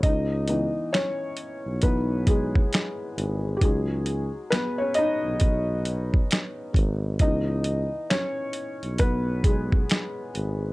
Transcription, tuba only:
X:1
M:4/4
L:1/16
Q:"Swing 16ths" 1/4=67
K:C#m
V:1 name="Tuba" clef=bass
C,,3 z4 B,,,4- B,,, z2 G,,,2 | C,,3 z4 B,,,4- B,,, z2 G,,,2 | C,,3 z4 B,,,4- B,,, z2 G,,,2 |]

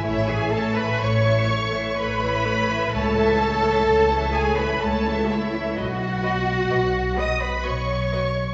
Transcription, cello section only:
X:1
M:3/4
L:1/16
Q:1/4=63
K:Alyd
V:1 name="Cello section"
E G A B c4 B4 | A6 G B A2 E2 | F6 d B c4 |]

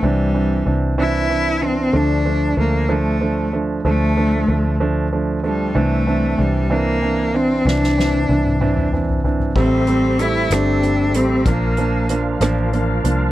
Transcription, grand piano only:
X:1
M:6/8
L:1/8
Q:3/8=63
K:Dm
V:1 name="Grand piano"
[E,CD] [E,CD] [E,CD] [E,CD] [E,CD] [E,CD] | [F,A,D] [F,A,D] [F,A,D] [F,A,D] [F,A,D] [F,A,D] | [F,A,D] [F,A,D] [F,A,D] [F,A,D] [F,A,D] [F,A,D] | [E,CD] [E,CD] [E,CD] [E,CD] [E,CD] [E,CD] |
[E,CD] [E,CD] [E,CD] [E,CD] [E,CD] [E,CD] | [G,A,C] [G,A,C] [G,A,C] [G,A,C] [G,A,C] [G,A,C] | [F,B,D] [F,B,D] [F,B,D] [F,B,D] [F,B,D] [F,B,D] |]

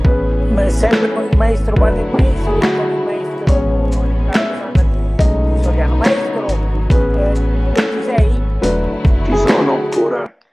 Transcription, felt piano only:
X:1
M:4/4
L:1/16
Q:"Swing 16ths" 1/4=70
K:A
V:1 name="Felt piano"
B4 A4 B3 G F3 z | c4 e4 ^d4 c4 | B4 A4 B3 G F3 z |]
V:2 name="Felt piano"
[B,CG]8 [F,A,D]6 z2 | [G,B,C]6 z2 [G,A,C^D]8 | [B,CG]6 z2 [F,A,D]2 z6 |]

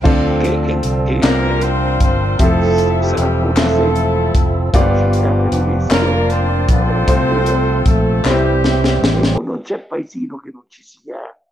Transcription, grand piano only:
X:1
M:6/8
L:1/8
Q:3/8=51
K:F
V:1 name="Grand piano"
[D,CFAd]3 [C,CFBd]3 | [F,CGAe]3 [F,CAe]3 | [G,,B,=B,FGd]3 [_B,DF_d]3 | [C,A,CFc]3 [C,G,CEc]3 |]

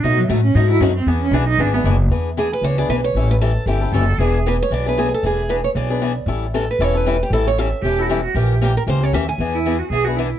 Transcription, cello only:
X:1
M:4/4
L:1/16
Q:"Swing" 1/4=231
K:Emix
V:1 name="Cello"
^D2 F,2 A,2 C2 D2 E2 C2 =C2 | B,2 C2 D2 ^D2 =D2 B,2 z4 | z16 | z12 A4 |
G3 z12 z | z16 | z16 | z8 =G3 F G2 F2 |
=G3 z12 z | z2 E4 F2 G2 F2 E4 |]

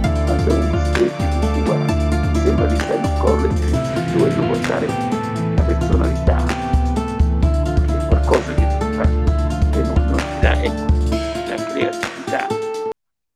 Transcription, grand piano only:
X:1
M:4/4
L:1/8
Q:1/4=130
K:Ddor
V:1 name="Grand piano"
D, F,2 D d D A, F, | D, F,2 D2 D A, F, | C, E,2 B, C B, A, E, | C, E,2 B, C B, A, E, |
D, F,2 D d D A, F, | D, F,2 D d D A, F, | z8 |]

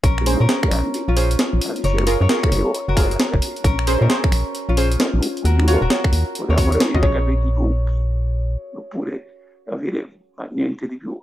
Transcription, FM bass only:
X:1
M:4/4
L:1/16
Q:"Swing 16ths" 1/4=133
K:Bbm
V:1 name="FM bass" clef=bass
B,,,3 B,, z2 B,,, z2 B,,,3 z B,,, z2 | G,,,3 G,, z2 G,,, z2 G,,,3 z G,,, z2 | B,,,3 B,, z2 B,,, z2 B,,,3 z B,,, z2 | E,,3 E,,, z2 E,, z2 E,,3 z E,, B,,,2- |
B,,,12 z4 | z16 |]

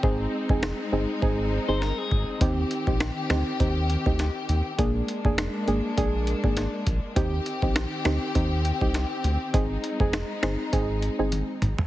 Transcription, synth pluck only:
X:1
M:4/4
L:1/16
Q:"Swing 16ths" 1/4=101
K:Eb
V:1 name="Synth pluck"
[CEA]3 [CEA] z2 [CEA] z [CEA]3 [CEA] z4 | [CEG]3 [CEG] z2 [CEG] z [CEG]3 [CEG] z4 | [B,DA]3 [B,DA] z2 [B,DA] z [B,DA]3 [B,DA] z4 | [CEG]3 [CEG] z2 [CEG] z [CEG]3 [CEG] z4 |
[CEA]3 [CEA] z2 [CEA] z [CEA]3 [CEA] z4 |]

